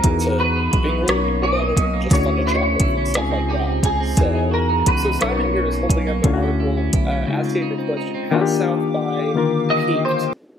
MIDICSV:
0, 0, Header, 1, 7, 480
1, 0, Start_track
1, 0, Tempo, 689655
1, 27, Time_signature, 6, 3, 24, 8
1, 7190, End_track
2, 0, Start_track
2, 0, Title_t, "Analog synth pad"
2, 0, Program_c, 0, 89
2, 5781, Note_on_c, 0, 86, 84
2, 5783, Note_on_c, 0, 77, 67
2, 5785, Note_on_c, 0, 79, 73
2, 5786, Note_on_c, 0, 67, 77
2, 7190, Note_off_c, 0, 67, 0
2, 7190, Note_off_c, 0, 77, 0
2, 7190, Note_off_c, 0, 79, 0
2, 7190, Note_off_c, 0, 86, 0
2, 7190, End_track
3, 0, Start_track
3, 0, Title_t, "Clean electric guitar"
3, 0, Program_c, 1, 27
3, 0, Note_on_c, 1, 70, 74
3, 275, Note_off_c, 1, 70, 0
3, 278, Note_on_c, 1, 71, 83
3, 759, Note_off_c, 1, 71, 0
3, 762, Note_on_c, 1, 73, 87
3, 978, Note_off_c, 1, 73, 0
3, 998, Note_on_c, 1, 75, 95
3, 1481, Note_off_c, 1, 75, 0
3, 1484, Note_on_c, 1, 73, 97
3, 1699, Note_off_c, 1, 73, 0
3, 1721, Note_on_c, 1, 73, 92
3, 2203, Note_on_c, 1, 68, 80
3, 2208, Note_off_c, 1, 73, 0
3, 2432, Note_off_c, 1, 68, 0
3, 2435, Note_on_c, 1, 67, 73
3, 2677, Note_off_c, 1, 67, 0
3, 2679, Note_on_c, 1, 68, 79
3, 3154, Note_off_c, 1, 68, 0
3, 3157, Note_on_c, 1, 70, 77
3, 3396, Note_on_c, 1, 71, 80
3, 3399, Note_off_c, 1, 70, 0
3, 3615, Note_off_c, 1, 71, 0
3, 3629, Note_on_c, 1, 73, 80
3, 5280, Note_off_c, 1, 73, 0
3, 6753, Note_on_c, 1, 75, 106
3, 6992, Note_off_c, 1, 75, 0
3, 6995, Note_on_c, 1, 72, 91
3, 7190, Note_off_c, 1, 72, 0
3, 7190, End_track
4, 0, Start_track
4, 0, Title_t, "Reed electric piano"
4, 0, Program_c, 2, 4
4, 0, Control_c, 2, 64, 127
4, 26, Note_on_c, 2, 52, 67
4, 33, Note_on_c, 2, 59, 63
4, 36, Control_c, 2, 64, 0
4, 36, Note_on_c, 2, 63, 60
4, 41, Note_on_c, 2, 66, 62
4, 48, Note_on_c, 2, 68, 72
4, 149, Control_c, 2, 64, 127
4, 583, Note_off_c, 2, 52, 0
4, 587, Note_off_c, 2, 59, 0
4, 588, Note_off_c, 2, 63, 0
4, 591, Note_off_c, 2, 66, 0
4, 594, Note_off_c, 2, 68, 0
4, 746, Note_on_c, 2, 47, 55
4, 750, Note_on_c, 2, 54, 51
4, 755, Note_on_c, 2, 61, 53
4, 757, Control_c, 2, 64, 0
4, 762, Note_on_c, 2, 62, 42
4, 768, Note_on_c, 2, 70, 63
4, 800, Note_off_c, 2, 62, 0
4, 810, Note_on_c, 2, 63, 48
4, 888, Control_c, 2, 64, 127
4, 1303, Note_off_c, 2, 47, 0
4, 1305, Note_off_c, 2, 54, 0
4, 1308, Note_off_c, 2, 61, 0
4, 1314, Note_off_c, 2, 70, 0
4, 1335, Note_off_c, 2, 63, 0
4, 1465, Note_on_c, 2, 50, 70
4, 1471, Note_on_c, 2, 57, 61
4, 1474, Note_on_c, 2, 61, 64
4, 1475, Control_c, 2, 64, 0
4, 1485, Note_on_c, 2, 64, 61
4, 1489, Note_on_c, 2, 66, 74
4, 1580, Control_c, 2, 64, 127
4, 2023, Note_off_c, 2, 50, 0
4, 2026, Note_off_c, 2, 57, 0
4, 2027, Note_off_c, 2, 61, 0
4, 2033, Note_off_c, 2, 64, 0
4, 2034, Note_off_c, 2, 66, 0
4, 2187, Note_on_c, 2, 49, 60
4, 2192, Note_on_c, 2, 56, 53
4, 2196, Control_c, 2, 64, 0
4, 2196, Note_on_c, 2, 60, 52
4, 2205, Note_on_c, 2, 63, 51
4, 2210, Note_on_c, 2, 65, 61
4, 2310, Control_c, 2, 64, 127
4, 2744, Note_off_c, 2, 49, 0
4, 2746, Note_off_c, 2, 56, 0
4, 2748, Note_off_c, 2, 60, 0
4, 2752, Note_off_c, 2, 63, 0
4, 2755, Note_off_c, 2, 65, 0
4, 2905, Note_on_c, 2, 52, 73
4, 2912, Note_on_c, 2, 59, 65
4, 2917, Control_c, 2, 64, 0
4, 2919, Note_on_c, 2, 63, 66
4, 2924, Note_on_c, 2, 66, 63
4, 2930, Note_on_c, 2, 68, 80
4, 3037, Control_c, 2, 64, 127
4, 3463, Note_off_c, 2, 52, 0
4, 3466, Note_off_c, 2, 59, 0
4, 3470, Note_off_c, 2, 63, 0
4, 3472, Note_off_c, 2, 66, 0
4, 3475, Note_off_c, 2, 68, 0
4, 3621, Note_on_c, 2, 47, 54
4, 3626, Note_on_c, 2, 54, 54
4, 3630, Note_on_c, 2, 61, 56
4, 3636, Control_c, 2, 64, 0
4, 3639, Note_on_c, 2, 63, 54
4, 3643, Note_on_c, 2, 69, 54
4, 3681, Note_off_c, 2, 69, 0
4, 3689, Note_on_c, 2, 70, 65
4, 3746, Control_c, 2, 64, 127
4, 4181, Note_off_c, 2, 47, 0
4, 4183, Note_off_c, 2, 54, 0
4, 4185, Note_off_c, 2, 61, 0
4, 4189, Note_off_c, 2, 63, 0
4, 4215, Note_off_c, 2, 70, 0
4, 4341, Note_on_c, 2, 50, 82
4, 4347, Note_on_c, 2, 57, 80
4, 4352, Note_on_c, 2, 61, 81
4, 4355, Control_c, 2, 64, 0
4, 4359, Note_on_c, 2, 64, 73
4, 4365, Note_on_c, 2, 65, 76
4, 4401, Note_off_c, 2, 65, 0
4, 4409, Note_on_c, 2, 66, 96
4, 4459, Control_c, 2, 64, 127
4, 4901, Note_off_c, 2, 50, 0
4, 4904, Note_off_c, 2, 57, 0
4, 4906, Note_off_c, 2, 61, 0
4, 4910, Note_off_c, 2, 64, 0
4, 4935, Note_off_c, 2, 66, 0
4, 5062, Note_on_c, 2, 49, 70
4, 5068, Note_on_c, 2, 56, 63
4, 5075, Control_c, 2, 64, 0
4, 5081, Note_on_c, 2, 63, 66
4, 5087, Note_on_c, 2, 64, 58
4, 5122, Note_off_c, 2, 64, 0
4, 5131, Note_on_c, 2, 65, 75
4, 5188, Control_c, 2, 64, 127
4, 5621, Note_off_c, 2, 49, 0
4, 5624, Note_off_c, 2, 56, 0
4, 5631, Note_off_c, 2, 63, 0
4, 5656, Note_off_c, 2, 65, 0
4, 5787, Note_on_c, 2, 51, 93
4, 5792, Note_on_c, 2, 58, 89
4, 5795, Control_c, 2, 64, 0
4, 5799, Note_on_c, 2, 62, 91
4, 5805, Note_on_c, 2, 65, 87
4, 5811, Note_on_c, 2, 66, 86
4, 5844, Note_off_c, 2, 66, 0
4, 5856, Note_on_c, 2, 67, 102
4, 5919, Control_c, 2, 64, 127
4, 6343, Note_off_c, 2, 51, 0
4, 6346, Note_off_c, 2, 58, 0
4, 6350, Note_off_c, 2, 62, 0
4, 6353, Note_off_c, 2, 65, 0
4, 6378, Note_off_c, 2, 67, 0
4, 6503, Note_on_c, 2, 51, 73
4, 6512, Note_on_c, 2, 58, 68
4, 6518, Note_on_c, 2, 50, 75
4, 6522, Note_on_c, 2, 65, 73
4, 6529, Note_on_c, 2, 70, 82
4, 7062, Note_off_c, 2, 51, 0
4, 7066, Note_off_c, 2, 58, 0
4, 7069, Note_off_c, 2, 50, 0
4, 7071, Note_off_c, 2, 65, 0
4, 7075, Note_off_c, 2, 70, 0
4, 7190, End_track
5, 0, Start_track
5, 0, Title_t, "Clean electric guitar"
5, 0, Program_c, 3, 27
5, 0, Note_on_c, 3, 63, 55
5, 18, Note_on_c, 3, 52, 68
5, 142, Note_off_c, 3, 63, 0
5, 145, Note_on_c, 3, 63, 54
5, 268, Note_on_c, 3, 66, 58
5, 380, Note_off_c, 3, 63, 0
5, 389, Note_on_c, 3, 63, 51
5, 493, Note_off_c, 3, 66, 0
5, 495, Note_on_c, 3, 66, 56
5, 609, Note_off_c, 3, 63, 0
5, 617, Note_on_c, 3, 63, 53
5, 741, Note_on_c, 3, 47, 72
5, 790, Note_off_c, 3, 63, 0
5, 791, Note_off_c, 3, 52, 0
5, 862, Note_on_c, 3, 58, 53
5, 989, Note_on_c, 3, 61, 58
5, 1101, Note_off_c, 3, 58, 0
5, 1109, Note_on_c, 3, 58, 55
5, 1223, Note_off_c, 3, 61, 0
5, 1226, Note_on_c, 3, 61, 58
5, 1337, Note_off_c, 3, 58, 0
5, 1346, Note_on_c, 3, 58, 54
5, 1460, Note_off_c, 3, 47, 0
5, 1462, Note_on_c, 3, 50, 76
5, 1514, Note_off_c, 3, 58, 0
5, 1589, Note_off_c, 3, 61, 0
5, 1589, Note_on_c, 3, 61, 56
5, 1710, Note_on_c, 3, 64, 58
5, 1731, Note_off_c, 3, 66, 0
5, 1814, Note_off_c, 3, 61, 0
5, 1823, Note_on_c, 3, 61, 53
5, 1941, Note_off_c, 3, 64, 0
5, 1949, Note_on_c, 3, 64, 57
5, 2060, Note_off_c, 3, 61, 0
5, 2069, Note_on_c, 3, 61, 52
5, 2184, Note_off_c, 3, 50, 0
5, 2187, Note_on_c, 3, 49, 69
5, 2236, Note_off_c, 3, 61, 0
5, 2236, Note_off_c, 3, 64, 0
5, 2303, Note_on_c, 3, 60, 58
5, 2425, Note_on_c, 3, 63, 55
5, 2545, Note_off_c, 3, 60, 0
5, 2555, Note_on_c, 3, 60, 54
5, 2661, Note_off_c, 3, 63, 0
5, 2663, Note_on_c, 3, 63, 59
5, 2777, Note_off_c, 3, 60, 0
5, 2785, Note_on_c, 3, 60, 55
5, 2905, Note_on_c, 3, 52, 75
5, 2954, Note_off_c, 3, 60, 0
5, 2955, Note_off_c, 3, 49, 0
5, 3024, Note_off_c, 3, 63, 0
5, 3027, Note_on_c, 3, 63, 59
5, 3140, Note_on_c, 3, 66, 61
5, 3258, Note_off_c, 3, 63, 0
5, 3267, Note_on_c, 3, 63, 53
5, 3388, Note_off_c, 3, 66, 0
5, 3391, Note_on_c, 3, 66, 58
5, 3494, Note_off_c, 3, 63, 0
5, 3502, Note_on_c, 3, 63, 53
5, 3615, Note_on_c, 3, 47, 73
5, 3673, Note_off_c, 3, 63, 0
5, 3674, Note_off_c, 3, 52, 0
5, 3740, Note_on_c, 3, 58, 59
5, 3864, Note_on_c, 3, 61, 60
5, 3976, Note_off_c, 3, 58, 0
5, 3984, Note_on_c, 3, 58, 54
5, 4097, Note_off_c, 3, 61, 0
5, 4099, Note_on_c, 3, 61, 61
5, 4215, Note_off_c, 3, 58, 0
5, 4224, Note_on_c, 3, 58, 53
5, 4333, Note_off_c, 3, 47, 0
5, 4335, Note_on_c, 3, 50, 79
5, 4393, Note_off_c, 3, 58, 0
5, 4472, Note_off_c, 3, 61, 0
5, 4472, Note_on_c, 3, 61, 57
5, 4593, Note_on_c, 3, 64, 61
5, 4614, Note_off_c, 3, 66, 0
5, 4706, Note_off_c, 3, 61, 0
5, 4714, Note_on_c, 3, 61, 55
5, 4829, Note_off_c, 3, 64, 0
5, 4837, Note_on_c, 3, 64, 60
5, 4939, Note_off_c, 3, 61, 0
5, 4947, Note_on_c, 3, 61, 54
5, 5056, Note_off_c, 3, 50, 0
5, 5059, Note_on_c, 3, 49, 72
5, 5115, Note_off_c, 3, 61, 0
5, 5120, Note_off_c, 3, 64, 0
5, 5186, Note_on_c, 3, 60, 57
5, 5303, Note_on_c, 3, 63, 58
5, 5409, Note_off_c, 3, 60, 0
5, 5417, Note_on_c, 3, 60, 52
5, 5543, Note_off_c, 3, 63, 0
5, 5546, Note_on_c, 3, 63, 59
5, 5659, Note_off_c, 3, 60, 0
5, 5668, Note_on_c, 3, 60, 54
5, 5831, Note_off_c, 3, 49, 0
5, 5835, Note_off_c, 3, 60, 0
5, 6183, Note_off_c, 3, 63, 0
5, 7190, End_track
6, 0, Start_track
6, 0, Title_t, "Analog synth bass"
6, 0, Program_c, 4, 38
6, 33, Note_on_c, 4, 40, 92
6, 483, Note_off_c, 4, 40, 0
6, 517, Note_on_c, 4, 35, 82
6, 729, Note_off_c, 4, 35, 0
6, 756, Note_on_c, 4, 35, 93
6, 1204, Note_off_c, 4, 35, 0
6, 1235, Note_on_c, 4, 35, 81
6, 1448, Note_off_c, 4, 35, 0
6, 1476, Note_on_c, 4, 38, 95
6, 1924, Note_off_c, 4, 38, 0
6, 1957, Note_on_c, 4, 35, 85
6, 2203, Note_on_c, 4, 37, 103
6, 2214, Note_off_c, 4, 35, 0
6, 2648, Note_off_c, 4, 37, 0
6, 2675, Note_on_c, 4, 37, 82
6, 2887, Note_off_c, 4, 37, 0
6, 2913, Note_on_c, 4, 40, 99
6, 3362, Note_off_c, 4, 40, 0
6, 3393, Note_on_c, 4, 37, 81
6, 3606, Note_off_c, 4, 37, 0
6, 3643, Note_on_c, 4, 35, 96
6, 4087, Note_off_c, 4, 35, 0
6, 4110, Note_on_c, 4, 35, 81
6, 4325, Note_off_c, 4, 35, 0
6, 4352, Note_on_c, 4, 38, 98
6, 4802, Note_off_c, 4, 38, 0
6, 4834, Note_on_c, 4, 35, 82
6, 5047, Note_off_c, 4, 35, 0
6, 7190, End_track
7, 0, Start_track
7, 0, Title_t, "Drums"
7, 25, Note_on_c, 9, 42, 72
7, 28, Note_on_c, 9, 36, 97
7, 94, Note_off_c, 9, 42, 0
7, 98, Note_off_c, 9, 36, 0
7, 508, Note_on_c, 9, 42, 62
7, 510, Note_on_c, 9, 36, 78
7, 577, Note_off_c, 9, 42, 0
7, 580, Note_off_c, 9, 36, 0
7, 750, Note_on_c, 9, 42, 58
7, 759, Note_on_c, 9, 37, 98
7, 820, Note_off_c, 9, 42, 0
7, 828, Note_off_c, 9, 37, 0
7, 1230, Note_on_c, 9, 36, 81
7, 1234, Note_on_c, 9, 42, 59
7, 1299, Note_off_c, 9, 36, 0
7, 1304, Note_off_c, 9, 42, 0
7, 1469, Note_on_c, 9, 36, 107
7, 1469, Note_on_c, 9, 42, 68
7, 1538, Note_off_c, 9, 36, 0
7, 1538, Note_off_c, 9, 42, 0
7, 1946, Note_on_c, 9, 42, 63
7, 1949, Note_on_c, 9, 36, 76
7, 2015, Note_off_c, 9, 42, 0
7, 2019, Note_off_c, 9, 36, 0
7, 2186, Note_on_c, 9, 42, 57
7, 2194, Note_on_c, 9, 37, 100
7, 2255, Note_off_c, 9, 42, 0
7, 2264, Note_off_c, 9, 37, 0
7, 2666, Note_on_c, 9, 36, 82
7, 2669, Note_on_c, 9, 42, 60
7, 2736, Note_off_c, 9, 36, 0
7, 2739, Note_off_c, 9, 42, 0
7, 2902, Note_on_c, 9, 42, 69
7, 2905, Note_on_c, 9, 36, 102
7, 2972, Note_off_c, 9, 42, 0
7, 2974, Note_off_c, 9, 36, 0
7, 3385, Note_on_c, 9, 42, 68
7, 3387, Note_on_c, 9, 36, 81
7, 3454, Note_off_c, 9, 42, 0
7, 3456, Note_off_c, 9, 36, 0
7, 3624, Note_on_c, 9, 42, 60
7, 3633, Note_on_c, 9, 37, 100
7, 3694, Note_off_c, 9, 42, 0
7, 3703, Note_off_c, 9, 37, 0
7, 4104, Note_on_c, 9, 36, 84
7, 4109, Note_on_c, 9, 42, 63
7, 4173, Note_off_c, 9, 36, 0
7, 4179, Note_off_c, 9, 42, 0
7, 4342, Note_on_c, 9, 42, 73
7, 4343, Note_on_c, 9, 36, 104
7, 4412, Note_off_c, 9, 42, 0
7, 4413, Note_off_c, 9, 36, 0
7, 4823, Note_on_c, 9, 42, 66
7, 4826, Note_on_c, 9, 36, 76
7, 4892, Note_off_c, 9, 42, 0
7, 4896, Note_off_c, 9, 36, 0
7, 7190, End_track
0, 0, End_of_file